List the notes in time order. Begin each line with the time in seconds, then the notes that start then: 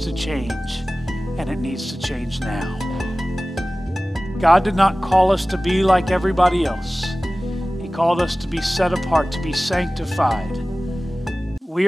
Already playing: A1 A2 C3 E3 A3 C4
0.12 E3
0.30 C3
0.50 E1 E2 G5
0.69 B2
0.88 E3 A5
1.07 E1 G3 B5
1.27 B3
1.46 G3
1.65 E3
1.84 B2
2.04 F1 F2 A5
2.23 C3
2.42 F3 G5
2.52 E1
2.61 A3 A5
2.80 C4 B5
2.99 F1 A3 A5
3.19 F3 B5
3.38 C3 A5
3.57 E1 E2 G5
3.76 B2
3.86 G2
3.96 E3 A5
4.15 E1 G3 B5
4.35 B3
4.53 G3
4.73 E3
4.92 B2
5.11 A1 A2 A5
5.30 C3
5.49 E3 G5
5.69 A3 A5
5.88 C4 B5
6.07 A1 A3 A5
6.27 E3
6.45 C3 C6
6.65 E1 E2 G5
6.84 B2
7.03 E3 A5
7.23 E1 G3 B5
7.42 B3
7.61 G3
7.80 E3
7.99 B2
8.19 F1 F2 A5
8.39 C3
8.57 F3 G5
8.67 E1
8.76 A3 A5
8.96 C4 B5
9.15 F1 A3 A5
9.34 F3 B5
9.53 C3 A5
9.73 E1 E2 G5
9.92 B2
10.02 G2
10.11 E3 A5
10.30 E1 G3 B5
10.50 B3
10.69 G3
10.88 E3
11.08 B2
11.27 A1 A2 A5
11.46 C3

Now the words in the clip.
to change, and it needs to change now. God did not call us to be like everybody else. He called us to be set apart, to be sanctified. We